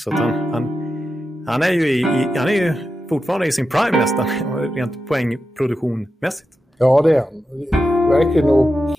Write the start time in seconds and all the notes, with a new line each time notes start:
0.11 D#3 G3 D4
0.16 F4
2.03 G3 D4 F4
3.93 G#3 C4 G4 A#4
7.72 D#2 D#3 G3 F4
8.40 D#4
8.71 D4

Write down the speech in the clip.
Så han, han, han, är ju i, han är ju fortfarande i sin prime nästan, rent poängproduktionmässigt. Ja, det är han. Verkligen. Och